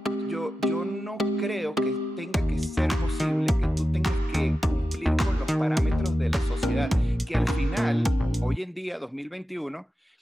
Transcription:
0.06 synth pluck G#3 C4 G4
0.63 synth pluck G#3 C4 G4
1.20 synth pluck G#3 C4 G4
1.77 synth pluck G#3 C4 G4
2.34 analog synth bass D#2, synth pluck A#3 D#4 G4, kick, closed hi-hat
2.63 closed hi-hat
2.77 analog synth bass D#2
2.91 synth pluck A#3 D#4 G4, kick, snare, clap, closed hi-hat
3.20 analog synth bass D#3, closed hi-hat
3.48 synth pluck A#3 D#4 G4, kick, closed hi-hat
3.63 analog synth bass D#2
3.77 closed hi-hat
4.05 synth pluck A#3 D#4 G4, kick, snare, clap, closed hi-hat
4.34 analog synth bass D#2, closed hi-hat
4.63 analog synth bass D#2, synth pluck A#3 D#4 G4, kick, closed hi-hat
4.91 closed hi-hat
5.06 analog synth bass D#2
5.20 synth pluck A#3 D#4 G4, kick, snare, clap, closed hi-hat
5.48 analog synth bass D#3, closed hi-hat
5.77 synth pluck A#3 D#4 G4, kick, closed hi-hat
5.91 analog synth bass D#2
6.06 closed hi-hat
6.34 synth pluck A#3 D#4 G4, kick, snare, clap, closed hi-hat
6.63 analog synth bass A#1, synth pluck C4 D4 A#4, closed hi-hat
6.91 analog synth bass A#1, kick, closed hi-hat
7.20 closed hi-hat
7.34 analog synth bass A#1
7.48 synth pluck C4 D4 A#4, kick, snare, clap, closed hi-hat
7.77 analog synth bass A#2, closed hi-hat
8.05 synth pluck C4 D4 A#4, kick, closed hi-hat
8.20 analog synth bass A#1
8.34 closed hi-hat

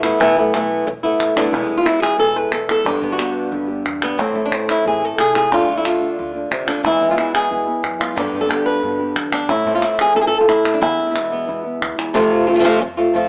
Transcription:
Already playing: upright bass E1
0.03 nylon-string guitar A3 B3 E4, clap
0.20 upright bass E1, nylon-string guitar E3 A3 B3 E4
0.37 upright bass B1, nylon-string guitar A3 B3 E4
0.54 nylon-string guitar E3 A3 B3 E4, clap
0.87 upright bass E1, muted nylon-string guitar stroke
1.03 nylon-string guitar A3 B3 E4
1.20 upright bass G#1, clap
1.36 upright bass E1, nylon-string guitar A3 B3 D4 E4, clap
1.52 upright bass E1, nylon-string guitar E2 G#3 B3 E4, muted nylon-string guitar stroke, clap
1.69 upright bass E1
1.76 nylon-string guitar E3 G#3 B3 E4 F4
1.81 nylon-string guitar E3 G#3 B3 E4
1.85 nylon-string guitar B2 E3 G#3 B3 E4, clap
2.02 nylon-string guitar G#4, clap
2.18 upright bass E1, nylon-string guitar B2 E3 G#3 B3 E4 A4
2.35 nylon-string guitar G#3 B3 E4 B4
2.52 upright bass E1, nylon-string guitar A4, muted nylon-string guitar stroke, clap
2.68 nylon-string guitar G#3 B3 E4 A4, clap
2.85 upright bass G1, nylon-string guitar G2 D3 B3 D4 G4, muted nylon-string guitar stroke, clap
3.02 upright bass G1, nylon-string guitar B3
3.09 nylon-string guitar D3 G3 B3 F#4 G4
3.13 nylon-string guitar D3 G3 B3 G4
3.18 nylon-string guitar B2 D3 G3 B3 G4, clap
3.51 upright bass G1, nylon-string guitar B2 D3 G3 B3 G4
3.68 nylon-string guitar G3 B3 G4
3.85 upright bass E2, muted nylon-string guitar stroke, clap
4.01 nylon-string guitar G3 B3 G4, clap
4.18 upright bass A1, nylon-string guitar A2 E3 A3 C4 E4, clap
4.34 upright bass A1, nylon-string guitar A3 C4 E4
4.46 nylon-string guitar D4
4.51 nylon-string guitar C4, muted nylon-string guitar stroke, clap
4.68 nylon-string guitar A3 C4 E4, clap
4.84 upright bass A1, nylon-string guitar E3 A3 C4 E4 G#4
5.01 nylon-string guitar A3 C4 E4
5.05 nylon-string guitar A4
5.18 upright bass C2, nylon-string guitar G#4, muted nylon-string guitar stroke, clap
5.34 nylon-string guitar A3 C4 E4 G#4, clap
5.51 upright bass D2, nylon-string guitar D3 A3 D4 F4, clap
5.67 upright bass D2, nylon-string guitar A3 D4 F4
5.78 nylon-string guitar E4
5.84 nylon-string guitar F4, muted nylon-string guitar stroke, clap
6.01 nylon-string guitar A3 D4 F4
6.17 upright bass D2, nylon-string guitar D3 A3 D4 F4
6.33 nylon-string guitar A3 D4 F4
6.50 upright bass D#2, nylon-string guitar C3, muted nylon-string guitar stroke, clap
6.66 nylon-string guitar D3 A3 D4 F4, clap
6.83 upright bass E2, nylon-string guitar E2 E3 G#3 B3 E4, muted nylon-string guitar stroke
7.00 upright bass E2, nylon-string guitar G#3 B3
7.08 nylon-string guitar E3 G#3 B3 E4 F4
7.12 nylon-string guitar E3 G#3 B3 E4
7.17 nylon-string guitar B2 E3 G#3 B3 E4, clap
7.35 nylon-string guitar G#4, clap
7.50 upright bass E2, nylon-string guitar B2 E3 G#3 B3 E4
7.66 nylon-string guitar G#3 B3 E4
7.83 upright bass F#2, muted nylon-string guitar stroke, clap
7.99 nylon-string guitar G#3 B3 E4 F4, clap
8.16 upright bass G2, nylon-string guitar G2 D3 B3 D4 G4, muted nylon-string guitar stroke, clap
8.33 upright bass G2, nylon-string guitar D3 G3 B3 G4
8.40 nylon-string guitar D3 G3 B3 G4 A4
8.45 nylon-string guitar D3 G3 B3 G4
8.49 nylon-string guitar B2 D3 G3 B3 G4, clap
8.66 nylon-string guitar B4
8.82 upright bass G2, nylon-string guitar B2 D3 G3 B3 G4
8.99 nylon-string guitar G3 B3 G4
9.16 upright bass E2, muted nylon-string guitar stroke, clap
9.31 nylon-string guitar G3 B3 D4 G4, clap
9.49 upright bass A2, nylon-string guitar A2 E4, muted nylon-string guitar stroke
9.65 upright bass A2, nylon-string guitar A3 C4
9.73 nylon-string guitar E3 A3 C4 E4 F4
9.77 nylon-string guitar E3 A3 C4 E4
9.82 nylon-string guitar E3 A3 C4 E4, clap
9.99 nylon-string guitar G#4, clap
10.14 upright bass A2, nylon-string guitar E3 A3 C4 E4 A4
10.21 nylon-string guitar G#4
10.27 nylon-string guitar E4 A4
10.33 nylon-string guitar A3 C4
10.41 nylon-string guitar F4
10.48 upright bass A2, nylon-string guitar E4, muted nylon-string guitar stroke, clap
10.64 nylon-string guitar A3 C4 E4, clap
10.74 nylon-string guitar D4
10.81 upright bass E2, nylon-string guitar E2 E4, muted nylon-string guitar stroke, clap
10.99 upright bass E2
11.06 nylon-string guitar E3 G#3 B3 E4
11.10 nylon-string guitar E3 G#3 B3 E4
11.15 nylon-string guitar B2 E3 G#3 B3 E4, clap
11.32 nylon-string guitar B3
11.47 upright bass E2, nylon-string guitar B2 E3 G#3 B3 E4
11.64 nylon-string guitar G#3 B3 E4
11.81 upright bass D2, muted nylon-string guitar stroke, clap
11.97 upright bass E2, nylon-string guitar E2 G#3 B3 E4, clap
12.14 upright bass F2, nylon-string guitar C3 F3 A3 C4 F4
12.31 upright bass C2
12.47 nylon-string guitar A3 C4 F4
12.54 nylon-string guitar F3 A3 C4 F4
12.59 nylon-string guitar F3 A3 C4 F4
12.64 nylon-string guitar C3 F3 A3 C4 F4
12.81 upright bass F2, muted nylon-string guitar stroke
12.97 nylon-string guitar A3 C4 F4
13.14 nylon-string guitar F3 A3 C4 F4

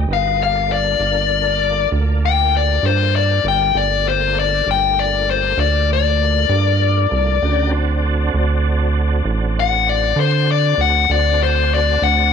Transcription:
0.08 analog synth bass G1, tonewheel organ B3 D#4 F#4 A#4
0.13 lead electric guitar F5
0.40 tonewheel organ A#3 D4 F4 A4, lead electric guitar F5
0.72 lead electric guitar D5
1.00 analog synth bass G1
1.92 analog synth bass D2
2.26 lead electric guitar G5
2.57 lead electric guitar D5
2.83 analog synth bass G2, lead electric guitar C5
3.16 lead electric guitar D5
3.44 analog synth bass G1
3.48 lead electric guitar G5
3.74 analog synth bass G1, tonewheel organ A3 A#3 D4 F4, lead electric guitar D5
4.09 lead electric guitar C5
4.39 lead electric guitar D5
4.67 analog synth bass G1
4.71 lead electric guitar G5
5.00 lead electric guitar D5
5.30 lead electric guitar C5
5.57 analog synth bass D2, lead electric guitar D5
5.93 lead electric guitar D5
6.49 analog synth bass G2
7.11 analog synth bass C2
7.42 analog synth bass D2, tonewheel organ C#3 F#4 G4 A#4
7.71 tonewheel organ C4 D4 F#4 A4
8.34 analog synth bass D2
9.25 analog synth bass A1
9.60 lead electric guitar F#5
9.89 lead electric guitar D5
10.16 analog synth bass D3, lead electric guitar C5
10.51 lead electric guitar D5
10.78 analog synth bass D2, lead electric guitar F#5
11.09 analog synth bass D2, tonewheel organ C4 D4 F#4 A4, lead electric guitar D5
11.43 lead electric guitar C5
11.74 lead electric guitar D5
12.02 analog synth bass D2, lead electric guitar F#5

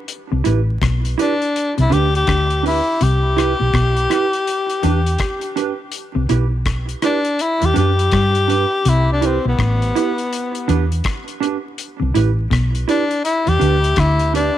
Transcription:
0.08 closed hi-hat
0.32 fingered electric bass C2, clean electric guitar C3
0.44 fingered electric bass A1, clean electric guitar A2 E4 G4 B4, closed hi-hat
0.82 fingered electric bass B1, clean electric guitar B2, kick, cross-stick, closed hi-hat
1.05 closed hi-hat
1.18 tenor saxophone D4, clean electric guitar E4 G4 B4, closed hi-hat
1.42 closed hi-hat
1.56 closed hi-hat
1.78 fingered electric bass C2, clean electric guitar C3, tenor saxophone E4, closed hi-hat
1.90 fingered electric bass D2, clean electric guitar D3 D4 G4 B4, tenor saxophone G4, closed hi-hat
2.15 tenor saxophone G4, closed hi-hat
2.27 fingered electric bass D2, clean electric guitar D3, kick, cross-stick, closed hi-hat
2.50 closed hi-hat
2.63 clean electric guitar D4 G4 B4, tenor saxophone E4, open hi-hat
3.01 fingered electric bass C2, clean electric guitar C3, tenor saxophone G4, closed hi-hat
3.37 clean electric guitar E4 G4 B4, cross-stick, closed hi-hat
3.60 fingered electric bass B1, clean electric guitar B2
3.74 fingered electric bass B1, clean electric guitar B2, kick, cross-stick, closed hi-hat
3.97 closed hi-hat
4.10 clean electric guitar E4 G4 B4, cross-stick, closed hi-hat
4.33 closed hi-hat
4.47 closed hi-hat
4.70 closed hi-hat
4.83 fingered electric bass E2, clean electric guitar E3 D4 G4 B4, closed hi-hat
5.06 closed hi-hat
5.19 kick, cross-stick, closed hi-hat
5.41 closed hi-hat
5.56 clean electric guitar D4 G4 B4, closed hi-hat
5.92 closed hi-hat
6.15 fingered electric bass C2, clean electric guitar C3
6.29 fingered electric bass B1, clean electric guitar B2 E4 G4 B4, closed hi-hat
6.66 kick, cross-stick, closed hi-hat
6.89 closed hi-hat
7.02 tenor saxophone D4, clean electric guitar E4 G4 B4, cross-stick, closed hi-hat
7.25 closed hi-hat
7.39 tenor saxophone E4, closed hi-hat
7.62 fingered electric bass E2, clean electric guitar E3, tenor saxophone G4, closed hi-hat
7.74 fingered electric bass F#2, clean electric guitar F#3 D4 G4 B4, tenor saxophone G4, closed hi-hat
7.99 closed hi-hat
8.11 fingered electric bass G2, clean electric guitar G3, kick, cross-stick, closed hi-hat
8.35 closed hi-hat
8.48 clean electric guitar D4 G4 B4, closed hi-hat
8.85 fingered electric bass C2, clean electric guitar C3, tenor saxophone E4, closed hi-hat
9.12 tenor saxophone D4
9.21 clean electric guitar E4 G4 B4, closed hi-hat
9.25 tenor saxophone C4
9.45 fingered electric bass B1, clean electric guitar B2, tenor saxophone B3
9.59 fingered electric bass A1, clean electric guitar A2, kick, cross-stick, closed hi-hat
9.82 closed hi-hat
9.95 clean electric guitar E4 G4 B4, closed hi-hat
10.18 closed hi-hat
10.33 closed hi-hat
10.55 closed hi-hat
10.68 fingered electric bass E2, clean electric guitar E3 D4 G4 B4, closed hi-hat
10.92 closed hi-hat
11.04 kick, cross-stick, closed hi-hat
11.28 closed hi-hat
11.40 clean electric guitar D4 G4 B4, closed hi-hat
11.78 closed hi-hat
12.00 fingered electric bass C2, clean electric guitar C3
12.14 fingered electric bass A1, clean electric guitar A2 E4 G4 B4, closed hi-hat
12.50 fingered electric bass B1, clean electric guitar B2, kick, cross-stick, closed hi-hat
12.75 closed hi-hat
12.88 tenor saxophone D4, clean electric guitar E4 G4 B4, closed hi-hat
13.11 closed hi-hat
13.25 tenor saxophone E4, closed hi-hat
13.47 fingered electric bass E2, clean electric guitar E3, tenor saxophone G4, closed hi-hat
13.59 fingered electric bass D2, clean electric guitar D3 D4 G4 B4, closed hi-hat
13.84 closed hi-hat
13.96 fingered electric bass D2, clean electric guitar D3, tenor saxophone E4, kick, cross-stick, closed hi-hat
14.19 closed hi-hat
14.34 clean electric guitar D4 G4 B4, tenor saxophone D4, closed hi-hat

